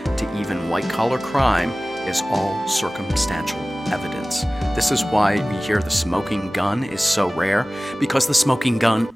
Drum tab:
RD |x-x-x-x-x-x-x-x-|x-x-x-xxx-x-x-x-|----------------|
SD |----o-------o---|----o---o-------|----------------|
T1 |----------------|----------oo----|----------------|
T2 |----------------|------------o---|----------------|
FT |----------------|--------------oo|----------------|
BD |o------o--------|o------oo-------|----------------|